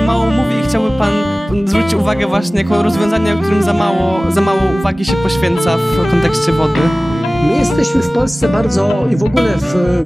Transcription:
<<
  \new Staff \with { instrumentName = "Tenor saxophone" } { \time 7/8 \key c \major \tempo 4 = 126 e'32 f'32 e'16 d'4 c'8 d'4~ d'32 r16. | e'8 c'8.~ c'32 r8 r32 f'8 e'4 | g'8 f'4 e'8 g'4~ g'32 r16. | bes'4 a'4 g'8 a'4 |
e'4 f'4 bes'4~ bes'32 r16. | d'8 b4 r8 e'8 d'8 b8 | }
  \new Staff \with { instrumentName = "Clean electric guitar" } { \time 7/8 \key c \major r2. r8 | r2. r8 | r2. r8 | c'8 r8 e'8 r16 d'16 d'8 r4 |
c'8 r8 e'8 r16 d'16 d'8 r4 | c'8 r8 e'8 r16 d'16 d'8 r4 | }
  \new Staff \with { instrumentName = "Tine electric piano" } { \clef bass \time 7/8 \key c \major <e g b e'>4 <e g b d'>4 <e g b d'>4. | <e g a c'>4 <e g a c'>4 <e g a c'>4. | <e g a d'>4 <e g a c'>4 <e g a c'>4. | <d f bes c'>4 <d f a d'>4 <d f a d'>4. |
<d f a c'>4 <d f a d'>4 <d f bes c'>4. | <d e g b>4 <d e g b>4 <d e g d'>4. | }
  \new Staff \with { instrumentName = "Fingered electric bass" } { \clef bass \time 7/8 \key c \major c,8. c8 c,16 r16 c,8 r16 g,16 r16 b,,16 r16 | f,8. c,16 r16 f8 f,8. f16 r16 e,8 | f,8. f8 f,16 r16 f,8 r16 c,16 r16 e,16 r16 | bes,,8. f,16 r16 bes,8 bes,,8. bes,16 r16 a,,8 |
bes,,8. bes,8 bes,,16 r16 bes,,8 r16 f,16 r16 a,,16 r16 | c,8. g,16 r16 c8 c,8. c16 r16 b,,8 | }
>>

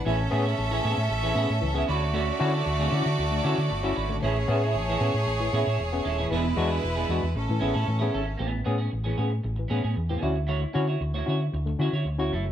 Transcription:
<<
  \new Staff \with { instrumentName = "Violin section" } { \time 4/4 \key a \major \tempo 4 = 115 <cis' a' e''>2.~ <cis' a' e''>8 <a fis' d''>8~ | <a fis' d''>1 | <a gis' cis''>1 | <gis e' b'>2 <cis' a'>2 |
r1 | r1 | }
  \new Staff \with { instrumentName = "Clean electric guitar" } { \time 4/4 \key a \major <cis' e' gis'>8 <cis' e' gis'>16 <cis' e' gis'>16 r16 <cis' e' gis'>16 <cis' e' gis'>16 r8 <cis' e' gis'>16 <cis' e' gis'>16 r8 <cis' e' gis'>16 <cis' fis' b'>16 r16 | <cis' fis' a'>8 <cis' fis' a'>16 <cis' fis' a'>16 r16 <cis' fis' a'>16 <cis' fis' a'>16 r8. <cis' fis' a'>16 <cis' fis' a'>16 r16 <cis' fis' a'>16 <cis' fis' b'>16 r16 | <cis' e' gis'>8 <cis' e' gis'>16 <cis' e' gis'>16 r16 <cis' e' gis'>16 <cis' e' gis'>16 r8. <cis' e' gis'>16 <cis' e' gis'>16 r8 <cis' e' a'>16 <cis' e' gis'>16 | <b d' gis'>8 <b d' gis'>16 <b d' gis'>16 r16 <b d' gis'>16 <b d' gis'>16 r8. <cis' e' gis'>16 <cis' e' gis'>16 r16 <cis' e' gis'>16 <cis' e' a'>16 r16 |
<b cis' gis'>8 <b cis' gis'>16 <b cis' gis'>16 r16 <b cis' gis'>16 <b cis' gis'>16 r8. <b cis' gis'>16 <b cis' gis'>16 r16 <b cis' gis'>16 <e' fis' d''>16 r16 | <e' fis' cis''>8 <e' fis' cis''>16 <e' fis' cis''>16 r16 <e' fis' cis''>16 <e' fis' cis''>16 r8. <e' fis' cis''>16 <e' fis' cis''>16 r16 <e' fis' cis''>16 <a e' a'>16 r16 | }
  \new Staff \with { instrumentName = "Tine electric piano" } { \time 4/4 \key a \major <a, e>16 r16 <b cis' gis'>16 <cis' gis'>16 <cis' gis'>16 <a, e>16 <b cis' gis'>16 r16 <cis' gis'>16 <a, e>16 <b cis' gis'>16 r16 <a, e>16 <b cis' gis'>16 <e' fis'>16 r16 | <d a>16 r16 <cis' e' fis'>16 <e' fis'>16 <e' fis'>16 <d a>16 <cis' e' fis'>16 r16 <e' fis'>16 <d a>16 <cis' e' fis'>16 r8 <cis' e' fis'>16 r16 <d a>16 | <a, e>16 r16 <b cis' gis'>16 <cis' gis'>16 cis'16 <a, e>16 <b cis' gis'>16 r16 <cis' gis'>16 <a, e>16 <b cis' gis'>16 r8 <b cis' gis'>16 r16 <a, e>16 | e16 r16 <gis d' fis'>16 <d' fis'>16 <d' fis'>16 e16 <gis d' fis'>16 r16 <cis' gis'>16 <a, e>16 <b cis' gis'>16 r16 <a, e>16 <b cis' gis'>16 <cis' gis'>16 r16 |
<a, e>16 r16 <b cis' gis'>16 <cis' gis'>16 <cis' gis'>16 <a, e>16 <b cis' gis'>16 r16 <cis' gis'>16 <a, e>16 <b cis' gis'>16 r16 <cis' gis'>16 <a, e>16 <cis' e' fis'>16 r16 | <d a>16 r16 <cis' e' fis'>16 <e' fis'>16 <e' fis'>16 <d a>16 <cis' e' fis'>16 r16 <e' fis'>16 <d a>16 <cis' e' fis'>16 r8 <cis' e' fis'>16 r16 fis16 | }
  \new Staff \with { instrumentName = "Fingered electric bass" } { \clef bass \time 4/4 \key a \major a,,8 a,8 a,,8 a,16 a,16 a,,8 a,16 a,16 cis,8 d,8~ | d,8 d8 d,8 d16 d16 d,8 d16 d16 g,,8 gis,,8 | a,,8 a,8 a,,8 a,16 a,16 a,,8 a,16 a,16 e,,8 dis,,8 | e,,8 e,8 e,,8 e,16 e,16 a,,16 a,16 a,,16 a,16 a,8 gis,,8 |
a,,8 a,8 a,,8 a,8 a,,8 a,16 a,16 e,8 d,8~ | d,8 d8 d,8 d8 d,8 d16 d16 d,8 fis,,8 | }
>>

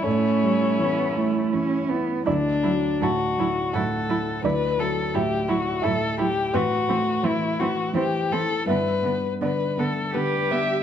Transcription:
<<
  \new Staff \with { instrumentName = "Violin" } { \time 3/4 \key a \dorian \tempo 4 = 82 cis'2~ cis'8 r8 | d'4 fis'4 a'4 | b'8 a'8 g'8 fis'8 a'8 g'8 | fis'4 e'8 fis'8 g'8 a'8 |
b'4 b'8 a'8 b'8 e''8 | }
  \new Staff \with { instrumentName = "Viola" } { \time 3/4 \key a \dorian e'2~ e'8 r8 | e'8 e'8 e'8 e'8 e'8 e'8 | e'8 e'8 e'8 e'8 e'8 e'8 | c'8 c'8 c'8 c'8 c'8 c'8 |
b8 b8 b8 b8 b8 b8 | }
  \new Staff \with { instrumentName = "Felt piano" } { \time 3/4 \key a \dorian a'2~ a'8 r8 | d''4 a''4 fis''4 | d''4 e''4 e''4 | b'2 c''4 |
e''4 d''4. r8 | }
  \new Staff \with { instrumentName = "Felt piano" } { \clef bass \time 3/4 \key a \dorian <a, e'>8 g8 e8 e'8 e8 e'8 | d,8 fis8 a,8 e'8 a,8 e'8 | d,8 fis8 a,8 e'8 a,8 e'8 | a,8 a8 e8 e'8 e8 e'8 |
g,8 b8 d8 b8 d8 b8 | }
  \new Staff \with { instrumentName = "Cello" } { \clef bass \time 3/4 \key a \dorian a4 b8 a8 cis'8 b8 | fis8 fis8 fis8 fis8 fis8 fis8 | fis8 fis8 fis8 fis8 fis8 fis8 | e8 e8 e8 e8 e8 e8 |
d8 d8 d8 d8 g'4 | }
>>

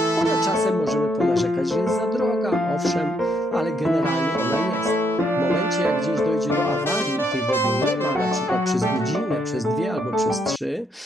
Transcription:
<<
  \new Staff \with { instrumentName = "Grand piano" } { \time 4/4 \key d \minor \tempo 4 = 182 <e e' e''>8 <e e' e''>4 <a a' cis''>4 <a a' cis''>4 <f f' f''>8 | <f f' f''>4 <a a' c''>8 <a a' c''>4 <a a' c''>4 <f f' f''>8~ | <f f' f''>8 <f f' f''>4 <bes bes' c''>4 <bes bes' c''>4 <e e' e''>8 | <e e' e''>4 <a a' cis''>8 <a a' cis''>4 <a a' cis''>4 <f f' f''>8~ |
<f f' f''>8 <f f' f''>4 <a a' c''>4 <a a' c''>4 <d d' d''>8 | <d d' d''>4 <c' c'' c'''>4 <d' d'' d'''>8 <c' c'' c'''>8 <g g' g''>8 <d d' d''>8~ | <d d' d''>8 <fis fis' fis''>8 <d' d'' d'''>8 <fis fis' fis''>4 <a a' a''>4 <d' d'' d'''>8 | <d d' d''>4 <a a' a''>4 <d' d'' d'''>8 <a a' a''>8 <g g' g''>8 <cis cis' cis''>8 | }
  \new Staff \with { instrumentName = "Horn section" } { \time 4/4 \key d \minor <a a'>8 <a a'>4. r2 | r1 | r1 | <e e'>4 <e e'>4 <e e'>4. <d' d''>8~ |
<d' d''>2. r8 <f f'>8~ | <f f'>8 <g g'>4 <d' d''>4 <c' c''>4 <d' d''>8 | <c' c''>8 <a a'>4 <fis fis'>8 <fis fis'>8 <g g'>8 <fis fis'>8. r16 | r1 | }
>>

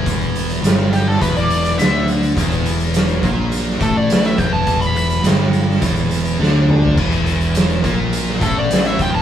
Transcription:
<<
  \new Staff \with { instrumentName = "Lead electric guitar" } { \time 4/4 \key e \minor \tempo 4 = 104 r4. g'16 a'16 b'16 d''8. e''8 r8 | r2 r8 a'16 d''8 e''16 g''16 a''16~ | a''16 b''16 b''8 r2. | r2 r8 a'16 d''8 e''16 g''16 a''16 | }
  \new Staff \with { instrumentName = "Distorted electric guitar" } { \clef bass \time 4/4 \key e \minor <e, e>4 <g, g>4 <e, e>4 <d d'>4 | <e, e>4. <ais, ais>4 <a, a>4 <e, e>8~ | <e, e>4 <g, g>4 <e, e>4 <d d'>4 | <e, e>4. <ais, ais>4 <a, a>4 <e, e>8 | }
  \new Staff \with { instrumentName = "Distorted electric guitar" } { \clef bass \time 4/4 \key e \minor <e, e>4 <g, g>4 <e, e>4 <d d'>4 | <e, e>4. <ais, ais>4 <a, a>4 <e, e>8~ | <e, e>4 <g, g>4 <e, e>4 <d d'>4 | <e, e>4. <ais, ais>4 <a, a>4 <e, e>8 | }
  \new Staff \with { instrumentName = "Fingered electric bass" } { \clef bass \time 4/4 \key e \minor e,,4 g,,4 e,,4 d,4 | e,,4. ais,,4 a,,4 e,,8~ | e,,4 g,,4 e,,4 d,4 | e,,4. ais,,4 a,,4 e,,8 | }
  \new DrumStaff \with { instrumentName = "Drums" } \drummode { \time 4/4 <hh bd>16 hh16 hh16 hh16 <hh sn>8 hh16 sn16 <hh bd>16 hh16 hh16 hh16 <hh sn>8 hh16 hh16 | <hh bd>16 hh16 hh16 hh16 <hh sn>16 hh16 <hh bd>8 hh16 sn16 <hh bd>8 <hh sn>16 hh16 <hh bd>8 | <hh bd>16 hh16 hh16 hh16 <hh sn>8 hh16 sn16 <hh bd>16 hh16 hh16 hh16 sn8 toml16 tomfh16 | <cymc bd>16 hh16 hh16 hh16 <hh sn>16 hh16 <hh bd>8 hh16 sn16 <hh bd>8 <hh sn>16 hh16 <hh bd>8 | }
>>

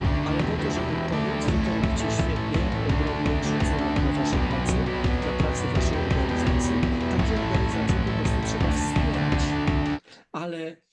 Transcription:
<<
  \new Staff \with { instrumentName = "Transistor combo organ" } { \time 4/4 \key d \mixolydian \tempo 4 = 168 <d' a' d''>8 <d' a' d''>8 <e' g' b'>8 <e' g' b'>8 <e' g' d''>8 <e' g' b'>8 <d' a' d''>8 <d' a' d''>8 | \key a \mixolydian <e' a' cis''>8 <e' a' cis''>8 <e' a' e''>8 <e' a' cis''>8 <e' a' e''>8 <e' a' cis''>8 <e' a' b'>8 <e' a' cis''>8 | <fis' a' d''>8 <fis' a' d''>8 <fis' a' d''>8 <fis' a' d'' g''>8 <fis' a' b' a''>8 <fis' a' d'' e''>8 <fis' a' b' fis''>8 <fis' a' b' e''>8 | <fis' b' d''>8 <fis' b' d''>8 <fis' b' cis''>8 <fis' b' d''>8 <fis' b' d''>8 <fis' b' d''>8 <fis' b' e''>8 <fis' b' d''>8 |
<g' b' e''>8 <g' b' g''>8 <g' b' g''>8 <g' b' g''>8 <g' b' cis''>8 <g' b' cis''>8 <g' b' e''>8 <g' b' e''>8 | <a' cis'' e''>8 <a' cis'' e''>8 <a' cis'' e''>8 <a' cis'' fis''>8 <a' cis'' fis''>8 <a' cis'' e''>8 <a' cis'' g''>8 <a' cis'' g''>8 | <a' d'' fis''>8 <a' d'' a''>8 <a' d'' a''>8 <a' d'' fis''>8 <a' d'' fis''>8 <a' d'' fis''>8 <a' d'' e''>8 <a' d'' fis''>8 | }
  \new Staff \with { instrumentName = "Distorted electric guitar" } { \clef bass \time 4/4 \key d \mixolydian <d a d'>4 <e, b, e>8 <d a d'>8 <e, b, e>4 <d a d'>4 | \key a \mixolydian <a, e a>4. <a, e a>2~ <a, e a>8 | <d a d'>4. <d a d'>2~ <d a d'>8 | <b, fis b>4. <b, fis b>2~ <b, fis b>8 |
<e, b, e>4. <e, b, e>2~ <e, b, e>8 | <a, e a>4. <a, e a>2~ <a, e a>8 | <d a d'>4. <d a d'>2~ <d a d'>8 | }
  \new Staff \with { instrumentName = "Picked electric bass" } { \clef bass \time 4/4 \key d \mixolydian d,4 e,,8 d,8 e,,4 d,4 | \key a \mixolydian a,,8 a,,8 a,,8 a,,8 a,,8 a,,8 a,,8 a,,8 | d,8 d,8 d,8 d,8 d,8 d,8 d,8 d,8 | b,,8 b,,8 b,,8 b,,8 b,,8 b,,8 b,,8 fis,8 |
e,,8 e,,8 e,,8 e,,8 e,,8 e,,8 e,,8 e,,8 | a,,8 a,,8 a,,8 a,,8 a,,8 a,,8 a,,8 a,,8 | d,8 d,8 d,8 d,8 d,8 d,8 d,8 d,8 | }
  \new DrumStaff \with { instrumentName = "Drums" } \drummode { \time 4/4 <hho bd>4 <hho sn>4 hho4 hho4 | <cymc bd cymr sn>8 cymr8 <bd cymr sn>8 cymr8 <bd cymr sn>8 cymr8 <bd cymr sn>8 cymr8 | <bd cymr sn>8 cymr8 <bd cymr sn>8 cymr8 <bd cymr sn>8 cymr8 <bd cymr sn>8 cymr8 | <bd cymr sn>8 cymr8 <bd cymr sn>8 cymr8 <bd cymr sn>8 cymr8 <bd cymr sn>8 cymr8 |
<bd cymr sn>8 cymr8 <bd cymr sn>8 cymr8 <bd cymr sn>8 cymr8 <bd cymr sn>8 cymr8 | <cymc bd sn>8 cymr8 <bd cymr sn>8 cymr8 <bd cymr sn>8 cymr8 <bd cymr sn>8 cymr8 | <bd cymr sn>8 cymr8 <bd cymr sn>8 cymr8 <bd cymr sn>8 cymr8 <bd cymr sn>8 cymr8 | }
>>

